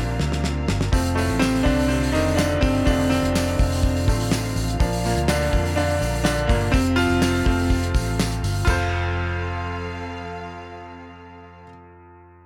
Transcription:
Already playing: fingered electric bass A#1, upright piano A#2 C3 D3 F3 A#3 C4 D4, string section D4 F4 A#4 F5
0.20 fingered electric bass D2, snare
0.32 snare
0.44 snare
0.68 fingered electric bass G1, snare
0.81 snare
0.92 fingered electric bass F1, upright piano F3 A3 C4, string section C4 F4 A4 F5, kick, hi-hat pedal, open hi-hat, tambourine
1.06 hi-hat pedal
1.15 upright piano A2 A3, hi-hat pedal, open hi-hat, tambourine
1.29 fingered electric bass A1, open hi-hat
1.39 upright piano C3 C4, snare, clap, hi-hat pedal, open hi-hat, tambourine
1.54 snare, hi-hat pedal, open hi-hat
1.63 fingered electric bass C2, upright piano D3 D4, kick, hi-hat pedal, open hi-hat, tambourine
1.79 hi-hat pedal, open hi-hat
1.88 upright piano C3 C4, hi-hat pedal, open hi-hat
2.02 hi-hat pedal, open hi-hat
2.12 fingered electric bass F1, upright piano D#3 D#4, hi-hat pedal, open hi-hat, tambourine
2.27 hi-hat pedal, open hi-hat
2.36 upright piano D3 D4, snare, clap, tambourine
2.51 hi-hat pedal
2.61 fingered electric bass G1, upright piano C3 C4, kick, hi-hat pedal, open hi-hat, tambourine
2.75 open hi-hat
2.86 fingered electric bass F1, upright piano D3 F3 A3 C4 D4, kick, hi-hat pedal, open hi-hat, tambourine
2.99 hi-hat pedal, open hi-hat
3.10 upright piano C3 C4, hi-hat pedal, open hi-hat, tambourine
3.23 fingered electric bass F1, hi-hat pedal, open hi-hat
3.35 snare, clap, hi-hat pedal, open hi-hat, tambourine
3.47 snare, hi-hat pedal, open hi-hat
3.59 fingered electric bass F1, kick, hi-hat pedal, open hi-hat, tambourine
3.71 hi-hat pedal, open hi-hat
3.83 kick, hi-hat pedal, open hi-hat
3.96 hi-hat pedal, open hi-hat
4.08 fingered electric bass A1, upright piano F3 A3 C4, kick, hi-hat pedal, open hi-hat, tambourine
4.19 hi-hat pedal, open hi-hat
4.31 snare, clap, hi-hat pedal, open hi-hat, tambourine
4.44 hi-hat pedal, open hi-hat
4.56 fingered electric bass A1, hi-hat pedal, open hi-hat, tambourine
4.68 hi-hat pedal, open hi-hat
4.80 fingered electric bass A#1, upright piano F3 A#3 D4, string section D4 A#4, kick, hi-hat pedal, open hi-hat, tambourine
4.92 hi-hat pedal, open hi-hat
5.04 upright piano A#2 A#3, hi-hat pedal, open hi-hat, tambourine
5.16 fingered electric bass D2, hi-hat pedal, open hi-hat
5.28 upright piano D3 D4, snare, clap, hi-hat pedal, open hi-hat, tambourine
5.41 snare, hi-hat pedal, open hi-hat
5.53 fingered electric bass F2, kick, hi-hat pedal, open hi-hat
5.65 hi-hat pedal, open hi-hat
5.76 upright piano D3 D4, hi-hat pedal, open hi-hat, tambourine
5.90 hi-hat pedal, open hi-hat
6.01 fingered electric bass A#1, hi-hat pedal, open hi-hat, tambourine
6.14 hi-hat pedal, open hi-hat
6.24 upright piano D3 D4, snare, clap, hi-hat pedal, open hi-hat, tambourine
6.37 hi-hat pedal
6.47 fingered electric bass G1, upright piano A#2 A#3, kick, hi-hat pedal, open hi-hat, tambourine
6.61 open hi-hat
6.72 fingered electric bass F1, upright piano C3 C4, string section C4 A4, kick, hi-hat pedal, open hi-hat, tambourine
6.85 hi-hat pedal
6.96 upright piano F3 F4, hi-hat pedal, open hi-hat, tambourine
7.10 fingered electric bass F1, open hi-hat
7.22 snare, clap, hi-hat pedal, open hi-hat, tambourine
7.34 hi-hat pedal, open hi-hat
7.45 fingered electric bass F1, upright piano F3 A3 C4, kick, hi-hat pedal, open hi-hat
7.58 hi-hat pedal, open hi-hat
7.70 kick, hi-hat pedal, open hi-hat, tambourine
7.83 hi-hat pedal
7.94 fingered electric bass A1, kick, hi-hat pedal, open hi-hat, tambourine
8.07 open hi-hat
8.19 snare, clap, hi-hat pedal, open hi-hat, tambourine
8.32 hi-hat pedal
8.43 fingered electric bass G1, hi-hat pedal, open hi-hat, tambourine
8.55 open hi-hat
8.65 fingered electric bass F1, upright piano F2 F4 A4, string section F3 C4 A4 F5, kick, floor tom, tambourine, crash
8.70 upright piano C5

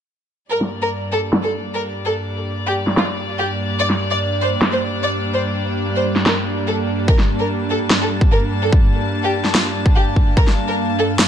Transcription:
0.51 string section G2 G3 A#3 D4 D5, ambient pad D4, violin section A#4
0.61 snare
0.67 ambient pad A#3
0.82 violin section A#4
1.12 violin section A4
1.25 ambient pad G5
1.33 snare
1.43 violin section A4
1.74 violin section A#4
2.05 violin section A4
2.67 violin section G4
2.87 snare
2.97 violin section F4, snare
3.38 violin section G4
3.79 violin section D5
3.90 snare
4.10 violin section D5
4.41 violin section C5
4.62 snare
4.72 violin section C5
5.03 violin section D5
5.34 violin section C5
5.95 violin section C5
6.16 snare
6.26 violin section A#4, snare
6.67 violin section A4
7.08 violin section A#4, string section A5, kick
7.19 snare
7.39 violin section A#4
7.70 violin section A4, ambient pad F5
7.90 snare
8.01 violin section A4
8.21 kick
8.31 violin section A#4
8.62 violin section A4
8.72 kick
9.24 violin section G4
9.45 snare
9.55 violin section F4, snare
9.86 kick
9.96 violin section G4
10.16 kick
10.37 violin section A#4, kick
10.47 snare
10.68 violin section A#4
10.99 violin section A4
11.19 snare

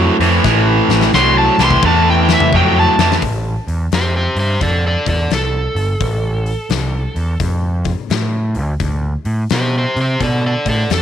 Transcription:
Already playing: overdriven electric guitar A2 F#3, tonewheel organ C4 E4 A4 C5
0.20 picked electric bass F2, overdriven electric guitar A2 E3, snare, open hi-hat
0.44 picked electric bass A1, overdriven electric guitar A2 E3, tonewheel organ C#4 F4 A#4, kick, snare
0.68 tonewheel organ C4 E4 A4
0.89 picked electric bass A1, snare
1.01 snare
1.13 picked electric bass C2, overdriven electric guitar A2 F#3, electric slide guitar C6, snare
1.38 electric slide guitar A5
1.58 picked electric bass C2, overdriven electric guitar A2 E3, snare
1.64 electric slide guitar C6
1.71 kick
1.82 picked electric bass E2, overdriven electric guitar A2 E3, kick
1.86 electric slide guitar A5
2.10 electric slide guitar G5
2.29 snare
2.33 electric slide guitar E5
2.40 mid tom
2.52 picked electric bass F2, overdriven electric guitar A2 F#3, electric slide guitar G5, kick
2.79 electric slide guitar A5
2.98 picked electric bass F2, overdriven electric guitar A2 E3, snare
3.12 snare
3.22 picked electric bass A1, kick, open hi-hat
3.68 picked electric bass E2, open hi-hat
3.92 picked electric bass F2, electric slide guitar G4 C5, snare, open hi-hat
4.16 electric slide guitar G4 C5
4.36 picked electric bass G2, electric slide guitar G4, open hi-hat
4.40 electric slide guitar C5
4.61 picked electric bass F2, electric slide guitar A4 D5, kick, open hi-hat
4.87 electric slide guitar A4 D5
5.06 picked electric bass E2, electric slide guitar A4 D5, kick, open hi-hat
5.31 picked electric bass C2, electric slide guitar A4, snare, open hi-hat
5.75 picked electric bass G1, open hi-hat
6.01 picked electric bass A1, kick, open hi-hat
6.46 open hi-hat
6.70 picked electric bass C2, snare, open hi-hat
7.16 picked electric bass E2, open hi-hat
7.40 picked electric bass F2, kick, open hi-hat
7.85 kick, open hi-hat
8.10 picked electric bass A2, snare, open hi-hat
8.55 picked electric bass D2, open hi-hat
8.80 picked electric bass D2, kick, open hi-hat
9.25 picked electric bass A2, open hi-hat
9.50 picked electric bass B2, electric slide guitar G4, snare, open hi-hat
9.54 electric slide guitar C5
9.78 electric slide guitar G4 C5
9.96 picked electric bass C3, open hi-hat
10.01 electric slide guitar G4 C5
10.20 picked electric bass B2, electric slide guitar A4 D5, kick, open hi-hat
10.46 electric slide guitar A4 D5
10.66 picked electric bass A2, electric slide guitar A4 D5, kick, open hi-hat
10.90 picked electric bass F2, electric slide guitar A4, snare, open hi-hat

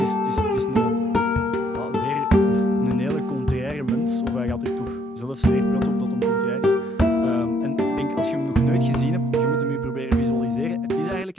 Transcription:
Already playing: handpan G3 G4
0.00 nylon-string guitar A4
0.38 nylon-string guitar G4, cajon bass, cajon slap
0.58 cajon slap
0.75 handpan A#3, nylon-string guitar A4, cajon slap
1.15 nylon-string guitar A#4, cajon slap
1.36 cajon bass
1.54 handpan G4, cajon slap
1.75 cajon slap
1.94 nylon-string guitar A4
2.31 handpan G3 A#3, nylon-string guitar G4, cajon bass, cajon slap
2.91 cajon slap
3.10 handpan G4
3.31 cajon slap
3.48 cajon bass
3.70 cajon slap
3.88 handpan A#3
4.09 cajon slap
4.27 cajon slap
4.48 cajon bass, cajon slap
4.66 handpan G4, cajon slap
4.87 cajon slap
5.25 cajon slap
5.44 handpan G3 A#3, nylon-string guitar G4, cajon bass
5.82 cajon slap
6.22 handpan A#4
6.64 nylon-string guitar G4
7.00 handpan A#3, nylon-string guitar E4, cajon bass, cajon slap
7.20 cajon slap
7.79 nylon-string guitar D4, handpan G4
7.98 cajon slap
8.17 nylon-string guitar E4
8.56 handpan C3 A#3, cajon bass
8.94 cajon slap
9.34 handpan A#4
10.12 handpan A#3, cajon bass, cajon slap
10.34 cajon slap
10.90 handpan G4
11.12 cajon slap

